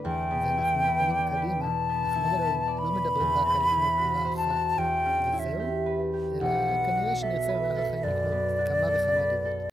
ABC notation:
X:1
M:4/4
L:1/16
Q:1/4=74
K:Em
V:1 name="Flute"
g8 a6 b2- | b6 a2 g3 e3 z2 | f4 e4 d8 |]
V:2 name="Harp"
(3[E,,EBd]2 B,2 E2 (3B2 d2 B2 (3B,,2 B,2 E2 (3B2 d2 B2 | (3E,,2 C2 E2 (3F2 c2 F2 (3E,,2 ^C2 E2 (3G2 B2 G2 | (3B,,,2 B,2 F2 (3A2 B2 A2 (3F,,2 B,2 F2 (3A2 B2 A2 |]